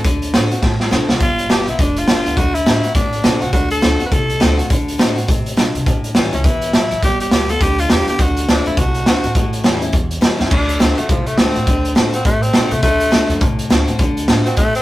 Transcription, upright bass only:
0.05 0.31 D2 medium
0.35 0.61 A2 medium
0.63 0.89 A2 medium
0.92 1.08 B2 medium
1.10 1.20 C3 medium
1.21 1.47 G1 medium
1.50 1.66 G1 medium
1.67 1.78 B1 medium
1.79 2.05 F1 medium
2.08 2.24 G1 medium
2.26 2.36 D2 medium
2.37 2.64 D2 loud
2.67 2.93 A2 medium
2.95 3.22 A2 medium
3.25 3.41 B2 medium
3.42 3.52 C3 medium
3.53 3.80 D2 medium
3.83 3.99 D2 medium
4.01 4.11 F#2 medium
4.12 4.38 C2 medium
4.41 4.57 D2 medium
4.58 4.69 A2 medium
4.70 4.97 D2 medium
5.00 5.26 A2 medium
5.29 5.55 A2 medium
5.58 5.74 B2 medium
5.75 5.86 C3 medium
5.86 6.13 A1 medium
6.16 6.32 A1 medium
6.33 6.44 C#2 medium
6.44 6.71 G1 medium
6.73 6.90 A1 medium
6.91 7.02 A1 medium
7.02 7.29 G1 medium
7.31 7.58 D2 medium
7.61 7.87 D2 medium
7.90 8.06 E2 medium
8.07 8.18 E2 medium
8.19 8.46 D2 medium
8.48 8.64 D2 medium
8.66 8.77 F#2 medium
8.77 9.04 C2 medium
9.06 9.22 D2 medium
9.24 9.34 A2 medium
9.35 9.62 A1 loud
9.64 9.91 E2 medium
9.93 10.20 E2 medium
10.40 10.50 G2 medium
10.51 10.78 D2 medium
10.80 10.96 D2 medium
10.99 11.09 F#2 medium
11.10 11.36 C2 medium
11.39 11.54 D2 medium
11.56 11.66 A2 medium
11.67 11.94 D2 medium
11.97 12.23 A2 medium
12.25 12.52 A2 loud
12.54 12.70 B2 medium
12.72 12.82 C3 medium
12.83 13.10 D2 loud
13.11 13.28 D2 medium
13.29 13.40 F#2 medium
13.42 13.68 C2 loud
13.70 13.86 D2 medium
13.88 13.98 A2 medium
14.00 14.26 D2 loud
14.29 14.55 A2 medium
14.57 14.81 A2 medium

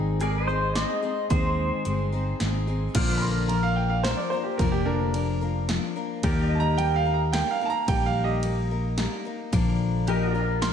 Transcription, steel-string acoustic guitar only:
0.00 0.20 G#2 medium
0.00 0.20 D#3 medium
0.00 0.18 G#3 medium
0.00 0.19 C4 medium
0.00 0.20 D#4 medium
0.00 0.20 G#4 loud
0.20 0.47 G#3 medium
0.20 0.48 C4 medium
0.20 0.48 D#4 medium
0.20 0.47 G#4 medium
0.48 0.74 G#3 soft
0.48 0.75 C4 soft
0.48 0.75 D#4 soft
0.48 0.75 G#4 soft
0.75 1.03 G#3 soft
0.75 1.02 C4 soft
0.75 1.02 D#4 medium
0.75 1.01 G#4 medium
1.02 1.29 G#3 soft
1.02 1.29 C4 soft
1.02 1.30 D#4 soft
1.02 1.30 G#4 soft
1.30 1.85 G#2 medium
1.30 1.85 D#3 medium
1.30 1.84 G#3 medium
1.30 1.84 C4 medium
1.30 1.85 D#4 medium
1.30 1.86 G#4 medium
1.85 2.12 G#3 medium
1.85 2.12 C4 medium
1.85 2.12 D#4 medium
1.85 2.11 G#4 medium
2.12 2.40 G#3 soft
2.12 2.40 C4 soft
2.12 2.40 D#4 soft
2.12 2.40 G#4 medium
2.41 2.68 G#3 medium
2.41 2.67 C4 medium
2.41 2.67 D#4 medium
2.41 2.66 G#4 medium
2.67 2.95 G#3 soft
2.67 2.95 C4 soft
2.67 2.95 D#4 soft
2.67 2.95 G#4 soft
2.95 3.50 A#2 medium
2.95 3.50 D3 medium
2.95 3.49 F3 medium
2.95 3.50 A#3 medium
2.95 3.50 D4 loud
2.95 3.51 A#4 loud
3.50 4.03 F3 medium
3.50 4.05 A#3 medium
3.50 4.05 D4 medium
3.50 4.06 A#4 medium
4.05 4.32 F3 medium
4.05 4.32 A#3 medium
4.05 4.32 D4 medium
4.05 4.31 A#4 medium
4.32 4.59 F3 soft
4.32 4.60 A#3 soft
4.32 4.60 D4 soft
4.32 4.60 A#4 soft
4.60 5.15 A#2 medium
4.60 5.15 D3 medium
4.60 5.13 F3 medium
4.60 5.14 A#3 medium
4.60 5.14 D4 medium
4.60 5.16 A#4 medium
5.14 5.42 F3 medium
5.14 5.42 A#3 medium
5.14 5.41 D4 medium
5.14 5.40 A#4 medium
5.41 5.68 F3 soft
5.41 5.69 A#3 soft
5.41 5.69 D4 soft
5.41 5.69 A#4 soft
5.69 5.96 F3 medium
5.69 5.96 A#3 medium
5.69 5.95 D4 medium
5.69 5.95 A#4 medium
5.96 6.23 F3 soft
5.96 6.22 A#3 soft
5.96 6.24 D4 medium
5.96 6.23 A#4 soft
6.23 6.78 D#3 medium
6.23 6.77 G3 medium
6.23 6.78 A#3 loud
6.23 6.78 D#4 medium
6.23 6.79 A#4 loud
6.78 7.06 G3 medium
6.78 7.06 A#3 medium
6.78 7.05 D#4 medium
6.78 7.04 A#4 medium
7.05 7.33 A#3 soft
7.05 7.33 D#4 soft
7.05 7.33 A#4 soft
7.33 7.61 G3 medium
7.33 7.61 A#3 medium
7.33 7.61 D#4 medium
7.33 7.60 A#4 medium
7.61 7.88 A#3 soft
7.61 7.88 D#4 soft
7.61 7.89 A#4 soft
7.88 8.43 D#3 medium
7.88 8.42 G3 medium
7.88 8.43 A#3 medium
7.88 8.43 D#4 medium
7.88 8.44 A#4 medium
8.43 8.71 G3 medium
8.43 8.71 A#3 medium
8.43 8.70 D#4 medium
8.43 8.70 A#4 medium
8.71 8.97 A#3 soft
8.71 8.98 D#4 soft
8.71 8.98 A#4 soft
8.98 9.25 G3 medium
8.98 9.26 A#3 medium
8.98 9.25 D#4 medium
8.98 9.24 A#4 medium
9.25 9.53 A#3 soft
9.25 9.53 D#4 medium
9.25 9.53 A#4 soft
9.52 10.08 A#2 medium
9.52 10.08 D3 medium
9.52 10.06 F3 medium
9.52 10.07 A#3 medium
9.52 10.07 D4 loud
9.52 10.08 A#4 loud
10.07 10.35 F3 medium
10.07 10.34 A#3 medium
10.07 10.34 D4 medium
10.07 10.33 A#4 medium
10.34 10.60 F3 soft
10.34 10.61 A#3 soft
10.34 10.62 D4 soft
10.34 10.62 A#4 soft
10.62 10.72 F3 medium
10.62 10.72 A#3 soft
10.62 10.72 D4 medium
10.62 10.72 A#4 medium

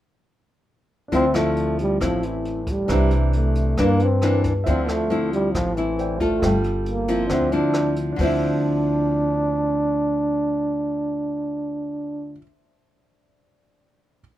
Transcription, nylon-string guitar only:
1.12 1.98 D3 soft
1.12 1.25 F3 medium
1.12 1.25 C4 soft
1.12 1.25 E4 soft
1.34 1.97 F3 medium
1.34 1.97 C4 medium
1.34 1.97 E4 medium
2.01 2.87 A2 soft
2.01 2.60 C4 medium
2.01 2.60 E4 medium
2.88 3.75 C3 soft
2.88 3.73 E3 medium
2.88 3.74 D4 medium
3.78 4.64 G2 medium
3.78 4.06 E3 medium
3.78 4.06 A#3 soft
3.78 4.07 D4 medium
4.22 4.52 E3 medium
4.22 4.52 A#3 medium
4.22 4.52 D4 medium
4.66 5.52 D3 soft
4.66 5.07 F3 medium
4.66 5.07 C4 medium
4.66 5.07 E4 medium
5.10 5.73 F3 soft
5.10 5.73 C4 medium
5.10 5.73 E4 medium
5.55 6.41 A2 medium
5.77 6.17 C4 soft
5.77 6.18 E4 medium
6.21 7.05 F4 medium
6.21 7.05 A4 medium
6.43 7.08 G3 soft
7.09 7.49 F3 medium
7.09 7.49 C4 medium
7.09 7.49 E4 medium
7.30 8.15 D3 medium
7.52 8.15 F3 medium
7.52 8.15 C4 medium
7.52 8.15 E4 medium
8.16 12.38 D3 medium
8.16 12.40 F3 medium
8.21 12.42 C4 medium
8.21 12.44 E4 medium

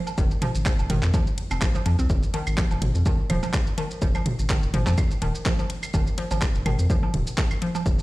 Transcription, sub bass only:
0.18 0.28 F1 loud
0.55 0.63 G#1 medium
0.79 0.87 F1 loud
0.90 1.00 G#1 medium
1.03 1.11 F2 medium
1.51 1.59 F1 medium
1.86 1.96 F2 loud
1.99 2.07 C2 medium
2.10 2.20 F1 loud
2.47 2.55 G#1 medium
2.71 2.79 F1 loud
2.82 2.92 G#1 medium
2.95 3.03 F2 medium
3.30 3.40 D#1 medium
4.02 4.12 F1 loud
4.39 4.47 G#1 medium
4.63 4.71 F1 loud
4.74 4.84 G#1 medium
4.87 4.95 F2 medium
5.22 5.32 D#1 medium
5.94 6.04 F1 loud
6.31 6.39 G#1 loud
6.55 6.63 F1 loud
6.66 6.76 G#1 medium
6.79 6.87 F2 medium
7.14 7.24 D#1 medium
7.86 7.96 F1 loud

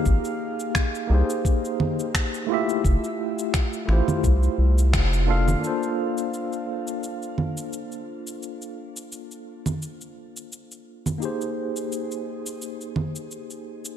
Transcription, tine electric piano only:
0.00 1.04 A#3 medium
0.00 1.06 D#4 medium
0.00 1.06 G4 medium
0.00 1.07 G#4 medium
0.00 1.08 F5 medium
1.07 2.44 A#3 medium
1.07 2.45 D#4 medium
1.07 2.46 G4 medium
1.13 2.47 G#4 medium
1.13 2.48 C5 medium
2.47 3.84 A3 medium
2.47 3.85 E4 medium
2.47 3.86 F4 medium
2.52 3.87 G4 medium
2.52 3.87 E5 medium
3.86 5.23 A3 medium
3.86 5.24 E4 medium
3.86 5.25 F4 medium
3.91 5.26 G4 medium
3.91 5.27 C5 medium
5.27 5.59 A#3 medium
5.27 5.60 D4 medium
5.27 5.62 F4 medium
5.27 5.64 A4 medium
5.27 5.99 F5 medium
5.60 11.16 A#3 medium
5.60 11.17 D4 medium
5.60 11.18 F4 medium
5.65 11.19 A4 medium
5.65 11.20 C5 medium
11.18 13.96 A#3 medium
11.18 13.96 D#4 medium
11.18 13.96 G4 medium
11.24 13.96 G#4 medium
11.24 13.96 C5 medium

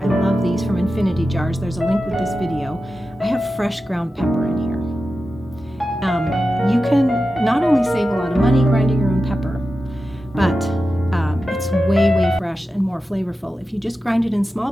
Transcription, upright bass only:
0.04 1.04 E1 medium
1.08 2.07 F1 medium
2.11 4.16 G#1 medium
4.19 6.23 D#2 medium
6.27 8.30 A#1 medium
8.35 10.35 C2 medium
10.39 11.37 F2 medium
11.42 12.39 F2 medium

